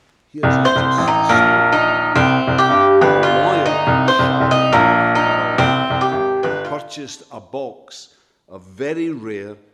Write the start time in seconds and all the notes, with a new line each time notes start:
0.43 C2
0.65 C5
0.76 C2
0.98 A1
1.08 D#4
1.29 A#1 A#3
1.72 D#4
2.16 C2 C4
2.47 C2
2.58 G4
2.69 G2
3.01 G1 B4
3.23 F4
3.66 D#4
3.87 C2
4.08 C5
4.19 C2
4.40 C2
4.51 D#4
4.72 A#1 A#3
5.15 D#4
5.58 C2 C4
5.90 C2
6.01 G4
6.12 G#1
6.43 G1 B4
6.65 F4
7.08 D4